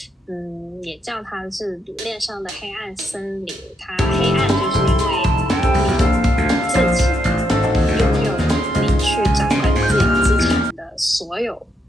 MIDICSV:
0, 0, Header, 1, 5, 480
1, 0, Start_track
1, 0, Key_signature, -1, "major"
1, 0, Tempo, 500835
1, 1907, Time_signature, 4, 2, 24, 8
1, 10260, End_track
2, 0, Start_track
2, 0, Title_t, "Flute"
2, 0, Program_c, 0, 73
2, 4324, Note_on_c, 0, 84, 96
2, 4797, Note_on_c, 0, 81, 89
2, 4811, Note_off_c, 0, 84, 0
2, 5271, Note_off_c, 0, 81, 0
2, 5278, Note_on_c, 0, 79, 90
2, 5719, Note_off_c, 0, 79, 0
2, 5761, Note_on_c, 0, 77, 83
2, 7395, Note_off_c, 0, 77, 0
2, 8161, Note_on_c, 0, 84, 84
2, 8600, Note_off_c, 0, 84, 0
2, 8645, Note_on_c, 0, 80, 82
2, 9133, Note_on_c, 0, 84, 95
2, 9147, Note_off_c, 0, 80, 0
2, 9417, Note_on_c, 0, 91, 69
2, 9431, Note_off_c, 0, 84, 0
2, 9497, Note_on_c, 0, 89, 90
2, 9512, Note_off_c, 0, 91, 0
2, 10208, Note_off_c, 0, 89, 0
2, 10260, End_track
3, 0, Start_track
3, 0, Title_t, "Grand piano"
3, 0, Program_c, 1, 0
3, 3818, Note_on_c, 1, 60, 87
3, 3822, Note_on_c, 1, 64, 79
3, 3825, Note_on_c, 1, 67, 74
3, 3831, Note_on_c, 1, 69, 93
3, 3996, Control_c, 1, 64, 127
3, 4481, Note_off_c, 1, 60, 0
3, 4483, Note_off_c, 1, 64, 0
3, 4485, Note_off_c, 1, 67, 0
3, 4487, Note_off_c, 1, 69, 0
3, 4540, Note_on_c, 1, 60, 65
3, 4544, Note_on_c, 1, 64, 64
3, 4548, Note_on_c, 1, 67, 62
3, 4554, Note_on_c, 1, 69, 69
3, 5309, Note_off_c, 1, 60, 0
3, 5311, Note_off_c, 1, 64, 0
3, 5313, Note_off_c, 1, 67, 0
3, 5316, Note_off_c, 1, 69, 0
3, 5385, Note_on_c, 1, 60, 64
3, 5390, Note_on_c, 1, 64, 59
3, 5394, Note_on_c, 1, 67, 63
3, 5396, Note_on_c, 1, 69, 77
3, 5710, Note_off_c, 1, 60, 0
3, 5713, Note_off_c, 1, 64, 0
3, 5714, Note_off_c, 1, 67, 0
3, 5715, Note_off_c, 1, 69, 0
3, 5743, Note_on_c, 1, 60, 67
3, 5746, Note_on_c, 1, 62, 68
3, 5750, Note_on_c, 1, 65, 60
3, 5753, Note_on_c, 1, 69, 81
3, 5758, Control_c, 1, 64, 0
3, 5950, Control_c, 1, 64, 127
3, 6403, Note_off_c, 1, 60, 0
3, 6405, Note_off_c, 1, 62, 0
3, 6407, Note_off_c, 1, 65, 0
3, 6409, Note_off_c, 1, 69, 0
3, 6461, Note_on_c, 1, 60, 79
3, 6464, Note_on_c, 1, 62, 73
3, 6470, Note_on_c, 1, 65, 72
3, 6472, Note_on_c, 1, 72, 91
3, 7167, Note_off_c, 1, 60, 0
3, 7181, Note_on_c, 1, 60, 84
3, 7185, Note_off_c, 1, 62, 0
3, 7185, Note_on_c, 1, 63, 81
3, 7188, Note_off_c, 1, 65, 0
3, 7188, Note_on_c, 1, 66, 79
3, 7189, Note_off_c, 1, 72, 0
3, 7193, Note_on_c, 1, 69, 94
3, 7197, Control_c, 1, 64, 0
3, 7295, Note_off_c, 1, 60, 0
3, 7299, Note_off_c, 1, 63, 0
3, 7303, Note_off_c, 1, 66, 0
3, 7307, Note_off_c, 1, 69, 0
3, 7309, Note_on_c, 1, 60, 84
3, 7314, Note_on_c, 1, 63, 77
3, 7317, Note_on_c, 1, 66, 80
3, 7321, Note_on_c, 1, 69, 87
3, 7338, Control_c, 1, 64, 127
3, 7632, Note_off_c, 1, 60, 0
3, 7635, Note_off_c, 1, 63, 0
3, 7636, Note_off_c, 1, 66, 0
3, 7638, Note_off_c, 1, 69, 0
3, 7660, Note_on_c, 1, 60, 85
3, 7663, Note_on_c, 1, 63, 75
3, 7668, Note_on_c, 1, 65, 75
3, 7672, Note_on_c, 1, 68, 97
3, 7679, Control_c, 1, 64, 0
3, 7867, Control_c, 1, 64, 127
3, 8322, Note_off_c, 1, 60, 0
3, 8324, Note_off_c, 1, 63, 0
3, 8327, Note_off_c, 1, 65, 0
3, 8329, Note_off_c, 1, 68, 0
3, 8377, Note_on_c, 1, 60, 66
3, 8383, Note_on_c, 1, 63, 61
3, 8386, Note_on_c, 1, 65, 63
3, 8390, Note_on_c, 1, 68, 75
3, 9149, Note_off_c, 1, 60, 0
3, 9152, Note_off_c, 1, 63, 0
3, 9153, Note_off_c, 1, 65, 0
3, 9155, Note_off_c, 1, 68, 0
3, 9226, Note_on_c, 1, 60, 65
3, 9231, Note_on_c, 1, 63, 65
3, 9234, Note_on_c, 1, 65, 59
3, 9238, Note_on_c, 1, 68, 75
3, 9552, Note_off_c, 1, 60, 0
3, 9554, Note_off_c, 1, 63, 0
3, 9555, Note_off_c, 1, 65, 0
3, 9557, Note_off_c, 1, 68, 0
3, 9580, Note_on_c, 1, 58, 72
3, 9584, Note_on_c, 1, 62, 64
3, 9589, Note_on_c, 1, 65, 63
3, 9591, Note_on_c, 1, 67, 75
3, 9597, Control_c, 1, 64, 0
3, 9782, Control_c, 1, 64, 127
3, 10244, Note_off_c, 1, 58, 0
3, 10246, Note_off_c, 1, 62, 0
3, 10248, Note_off_c, 1, 65, 0
3, 10249, Note_off_c, 1, 67, 0
3, 10260, End_track
4, 0, Start_track
4, 0, Title_t, "Slap bass"
4, 0, Program_c, 2, 36
4, 3824, Note_on_c, 2, 29, 96
4, 4192, Note_off_c, 2, 29, 0
4, 4192, Note_on_c, 2, 31, 75
4, 4359, Note_off_c, 2, 31, 0
4, 4544, Note_on_c, 2, 29, 74
4, 4710, Note_off_c, 2, 29, 0
4, 5025, Note_on_c, 2, 29, 88
4, 5191, Note_off_c, 2, 29, 0
4, 5267, Note_on_c, 2, 41, 88
4, 5356, Note_off_c, 2, 41, 0
4, 5504, Note_on_c, 2, 36, 77
4, 5594, Note_off_c, 2, 36, 0
4, 5632, Note_on_c, 2, 35, 80
4, 5745, Note_off_c, 2, 35, 0
4, 5745, Note_on_c, 2, 34, 103
4, 6001, Note_off_c, 2, 34, 0
4, 6111, Note_on_c, 2, 38, 83
4, 6278, Note_off_c, 2, 38, 0
4, 6465, Note_on_c, 2, 34, 79
4, 6631, Note_off_c, 2, 34, 0
4, 6946, Note_on_c, 2, 33, 94
4, 7112, Note_off_c, 2, 33, 0
4, 7185, Note_on_c, 2, 32, 89
4, 7314, Note_off_c, 2, 32, 0
4, 7314, Note_on_c, 2, 33, 86
4, 7391, Note_off_c, 2, 33, 0
4, 7425, Note_on_c, 2, 39, 78
4, 7515, Note_off_c, 2, 39, 0
4, 7553, Note_on_c, 2, 38, 67
4, 7630, Note_off_c, 2, 38, 0
4, 7663, Note_on_c, 2, 37, 102
4, 7920, Note_off_c, 2, 37, 0
4, 8034, Note_on_c, 2, 39, 82
4, 8201, Note_off_c, 2, 39, 0
4, 8386, Note_on_c, 2, 37, 78
4, 8552, Note_off_c, 2, 37, 0
4, 8869, Note_on_c, 2, 37, 91
4, 9034, Note_off_c, 2, 37, 0
4, 9105, Note_on_c, 2, 49, 93
4, 9195, Note_off_c, 2, 49, 0
4, 9346, Note_on_c, 2, 44, 81
4, 9436, Note_off_c, 2, 44, 0
4, 9480, Note_on_c, 2, 37, 82
4, 9556, Note_off_c, 2, 37, 0
4, 9587, Note_on_c, 2, 36, 99
4, 9843, Note_off_c, 2, 36, 0
4, 9955, Note_on_c, 2, 40, 82
4, 10122, Note_off_c, 2, 40, 0
4, 10260, End_track
5, 0, Start_track
5, 0, Title_t, "Drums"
5, 1904, Note_on_c, 9, 42, 53
5, 2000, Note_off_c, 9, 42, 0
5, 2383, Note_on_c, 9, 42, 54
5, 2479, Note_off_c, 9, 42, 0
5, 2865, Note_on_c, 9, 42, 56
5, 2960, Note_off_c, 9, 42, 0
5, 3346, Note_on_c, 9, 42, 51
5, 3441, Note_off_c, 9, 42, 0
5, 3822, Note_on_c, 9, 42, 78
5, 3823, Note_on_c, 9, 82, 65
5, 3824, Note_on_c, 9, 36, 109
5, 3918, Note_off_c, 9, 42, 0
5, 3919, Note_off_c, 9, 82, 0
5, 3920, Note_off_c, 9, 36, 0
5, 3957, Note_on_c, 9, 82, 44
5, 3961, Note_on_c, 9, 38, 35
5, 4053, Note_off_c, 9, 82, 0
5, 4057, Note_off_c, 9, 38, 0
5, 4062, Note_on_c, 9, 42, 61
5, 4158, Note_off_c, 9, 42, 0
5, 4194, Note_on_c, 9, 82, 43
5, 4197, Note_on_c, 9, 38, 33
5, 4290, Note_off_c, 9, 82, 0
5, 4293, Note_off_c, 9, 38, 0
5, 4302, Note_on_c, 9, 42, 77
5, 4302, Note_on_c, 9, 82, 64
5, 4309, Note_on_c, 9, 38, 108
5, 4398, Note_off_c, 9, 42, 0
5, 4398, Note_off_c, 9, 82, 0
5, 4405, Note_off_c, 9, 38, 0
5, 4436, Note_on_c, 9, 82, 44
5, 4532, Note_off_c, 9, 82, 0
5, 4543, Note_on_c, 9, 42, 64
5, 4545, Note_on_c, 9, 82, 42
5, 4639, Note_off_c, 9, 42, 0
5, 4640, Note_off_c, 9, 82, 0
5, 4672, Note_on_c, 9, 82, 51
5, 4673, Note_on_c, 9, 36, 76
5, 4768, Note_off_c, 9, 82, 0
5, 4769, Note_off_c, 9, 36, 0
5, 4781, Note_on_c, 9, 42, 79
5, 4784, Note_on_c, 9, 82, 65
5, 4877, Note_off_c, 9, 42, 0
5, 4879, Note_off_c, 9, 82, 0
5, 4914, Note_on_c, 9, 82, 46
5, 5010, Note_off_c, 9, 82, 0
5, 5022, Note_on_c, 9, 42, 59
5, 5025, Note_on_c, 9, 82, 41
5, 5027, Note_on_c, 9, 36, 80
5, 5118, Note_off_c, 9, 42, 0
5, 5121, Note_off_c, 9, 82, 0
5, 5123, Note_off_c, 9, 36, 0
5, 5156, Note_on_c, 9, 82, 45
5, 5252, Note_off_c, 9, 82, 0
5, 5267, Note_on_c, 9, 82, 64
5, 5268, Note_on_c, 9, 42, 75
5, 5271, Note_on_c, 9, 38, 109
5, 5363, Note_off_c, 9, 82, 0
5, 5364, Note_off_c, 9, 42, 0
5, 5367, Note_off_c, 9, 38, 0
5, 5396, Note_on_c, 9, 36, 86
5, 5396, Note_on_c, 9, 82, 41
5, 5492, Note_off_c, 9, 36, 0
5, 5492, Note_off_c, 9, 82, 0
5, 5505, Note_on_c, 9, 46, 69
5, 5601, Note_off_c, 9, 46, 0
5, 5640, Note_on_c, 9, 82, 45
5, 5736, Note_off_c, 9, 82, 0
5, 5742, Note_on_c, 9, 42, 83
5, 5744, Note_on_c, 9, 36, 103
5, 5746, Note_on_c, 9, 82, 66
5, 5838, Note_off_c, 9, 42, 0
5, 5840, Note_off_c, 9, 36, 0
5, 5842, Note_off_c, 9, 82, 0
5, 5875, Note_on_c, 9, 82, 45
5, 5971, Note_off_c, 9, 82, 0
5, 5981, Note_on_c, 9, 42, 62
5, 5984, Note_on_c, 9, 36, 85
5, 6077, Note_off_c, 9, 42, 0
5, 6080, Note_off_c, 9, 36, 0
5, 6114, Note_on_c, 9, 82, 40
5, 6210, Note_off_c, 9, 82, 0
5, 6221, Note_on_c, 9, 82, 62
5, 6223, Note_on_c, 9, 42, 76
5, 6230, Note_on_c, 9, 38, 111
5, 6317, Note_off_c, 9, 82, 0
5, 6318, Note_off_c, 9, 42, 0
5, 6325, Note_off_c, 9, 38, 0
5, 6358, Note_on_c, 9, 82, 45
5, 6454, Note_off_c, 9, 82, 0
5, 6461, Note_on_c, 9, 42, 64
5, 6464, Note_on_c, 9, 82, 43
5, 6557, Note_off_c, 9, 42, 0
5, 6560, Note_off_c, 9, 82, 0
5, 6593, Note_on_c, 9, 82, 50
5, 6689, Note_off_c, 9, 82, 0
5, 6698, Note_on_c, 9, 42, 83
5, 6704, Note_on_c, 9, 36, 78
5, 6704, Note_on_c, 9, 82, 67
5, 6794, Note_off_c, 9, 42, 0
5, 6799, Note_off_c, 9, 36, 0
5, 6800, Note_off_c, 9, 82, 0
5, 6838, Note_on_c, 9, 82, 46
5, 6934, Note_off_c, 9, 82, 0
5, 6941, Note_on_c, 9, 42, 57
5, 6949, Note_on_c, 9, 82, 44
5, 7037, Note_off_c, 9, 42, 0
5, 7045, Note_off_c, 9, 82, 0
5, 7076, Note_on_c, 9, 82, 49
5, 7172, Note_off_c, 9, 82, 0
5, 7185, Note_on_c, 9, 42, 81
5, 7188, Note_on_c, 9, 38, 104
5, 7189, Note_on_c, 9, 82, 60
5, 7281, Note_off_c, 9, 42, 0
5, 7283, Note_off_c, 9, 38, 0
5, 7285, Note_off_c, 9, 82, 0
5, 7315, Note_on_c, 9, 82, 43
5, 7411, Note_off_c, 9, 82, 0
5, 7424, Note_on_c, 9, 46, 74
5, 7426, Note_on_c, 9, 36, 83
5, 7520, Note_off_c, 9, 46, 0
5, 7522, Note_off_c, 9, 36, 0
5, 7557, Note_on_c, 9, 82, 43
5, 7653, Note_off_c, 9, 82, 0
5, 7662, Note_on_c, 9, 42, 81
5, 7662, Note_on_c, 9, 82, 69
5, 7664, Note_on_c, 9, 36, 101
5, 7758, Note_off_c, 9, 42, 0
5, 7758, Note_off_c, 9, 82, 0
5, 7760, Note_off_c, 9, 36, 0
5, 7793, Note_on_c, 9, 82, 44
5, 7798, Note_on_c, 9, 38, 35
5, 7889, Note_off_c, 9, 82, 0
5, 7894, Note_off_c, 9, 38, 0
5, 7903, Note_on_c, 9, 42, 60
5, 7999, Note_off_c, 9, 42, 0
5, 8033, Note_on_c, 9, 82, 43
5, 8039, Note_on_c, 9, 38, 34
5, 8129, Note_off_c, 9, 82, 0
5, 8135, Note_off_c, 9, 38, 0
5, 8139, Note_on_c, 9, 82, 65
5, 8143, Note_on_c, 9, 42, 73
5, 8150, Note_on_c, 9, 38, 102
5, 8235, Note_off_c, 9, 82, 0
5, 8239, Note_off_c, 9, 42, 0
5, 8246, Note_off_c, 9, 38, 0
5, 8276, Note_on_c, 9, 82, 46
5, 8372, Note_off_c, 9, 82, 0
5, 8382, Note_on_c, 9, 82, 43
5, 8384, Note_on_c, 9, 42, 65
5, 8478, Note_off_c, 9, 82, 0
5, 8480, Note_off_c, 9, 42, 0
5, 8512, Note_on_c, 9, 82, 52
5, 8513, Note_on_c, 9, 36, 83
5, 8608, Note_off_c, 9, 82, 0
5, 8609, Note_off_c, 9, 36, 0
5, 8619, Note_on_c, 9, 42, 82
5, 8624, Note_on_c, 9, 82, 69
5, 8715, Note_off_c, 9, 42, 0
5, 8720, Note_off_c, 9, 82, 0
5, 8757, Note_on_c, 9, 82, 41
5, 8853, Note_off_c, 9, 82, 0
5, 8864, Note_on_c, 9, 42, 57
5, 8869, Note_on_c, 9, 36, 81
5, 8869, Note_on_c, 9, 82, 44
5, 8960, Note_off_c, 9, 42, 0
5, 8964, Note_off_c, 9, 36, 0
5, 8965, Note_off_c, 9, 82, 0
5, 8995, Note_on_c, 9, 82, 50
5, 9091, Note_off_c, 9, 82, 0
5, 9109, Note_on_c, 9, 42, 72
5, 9109, Note_on_c, 9, 82, 67
5, 9112, Note_on_c, 9, 38, 103
5, 9205, Note_off_c, 9, 42, 0
5, 9205, Note_off_c, 9, 82, 0
5, 9208, Note_off_c, 9, 38, 0
5, 9238, Note_on_c, 9, 36, 85
5, 9240, Note_on_c, 9, 82, 42
5, 9334, Note_off_c, 9, 36, 0
5, 9336, Note_off_c, 9, 82, 0
5, 9349, Note_on_c, 9, 46, 70
5, 9445, Note_off_c, 9, 46, 0
5, 9484, Note_on_c, 9, 82, 43
5, 9580, Note_off_c, 9, 82, 0
5, 9583, Note_on_c, 9, 42, 85
5, 9586, Note_on_c, 9, 36, 106
5, 9589, Note_on_c, 9, 82, 71
5, 9679, Note_off_c, 9, 42, 0
5, 9682, Note_off_c, 9, 36, 0
5, 9685, Note_off_c, 9, 82, 0
5, 9720, Note_on_c, 9, 82, 43
5, 9724, Note_on_c, 9, 38, 37
5, 9816, Note_off_c, 9, 82, 0
5, 9819, Note_off_c, 9, 38, 0
5, 9827, Note_on_c, 9, 36, 85
5, 9827, Note_on_c, 9, 42, 60
5, 9923, Note_off_c, 9, 36, 0
5, 9923, Note_off_c, 9, 42, 0
5, 9956, Note_on_c, 9, 82, 40
5, 10052, Note_off_c, 9, 82, 0
5, 10062, Note_on_c, 9, 82, 68
5, 10067, Note_on_c, 9, 42, 81
5, 10074, Note_on_c, 9, 38, 107
5, 10158, Note_off_c, 9, 82, 0
5, 10162, Note_off_c, 9, 42, 0
5, 10169, Note_off_c, 9, 38, 0
5, 10199, Note_on_c, 9, 82, 46
5, 10260, Note_off_c, 9, 82, 0
5, 10260, End_track
0, 0, End_of_file